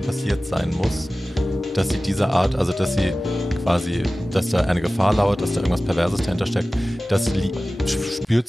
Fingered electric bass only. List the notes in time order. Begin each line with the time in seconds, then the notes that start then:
0.03 C3
0.56 C2
0.83 D#2
1.09 B1
1.37 C2
1.78 C2
2.05 C2
2.17 C3
2.44 C3
2.85 C2
2.98 D#2
3.24 A#1
3.93 A#1
4.19 A#1
4.31 A#2
4.85 A#2
5.12 C2
5.38 A1
5.65 A#1
6.07 A#1
6.33 A#1
6.45 A#2
6.73 A#2
7.14 A#2
7.26 C2
7.53 B1
7.80 C2
8.21 C2